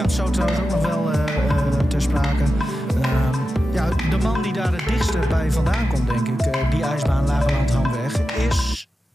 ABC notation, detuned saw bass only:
X:1
M:4/4
L:1/16
Q:"Swing 16ths" 1/4=137
K:Bm
V:1 name="Detuned saw bass" clef=bass
B,,,6 A,,, z4 z B,,,4 | B,,,6 A,,, z4 z B,,, z3 | B,,,6 A,,, z4 z B,,,4 | B,,,6 A,,, z4 z B,,, z3 |
B,,,6 A,,, z4 z B,,,4 |]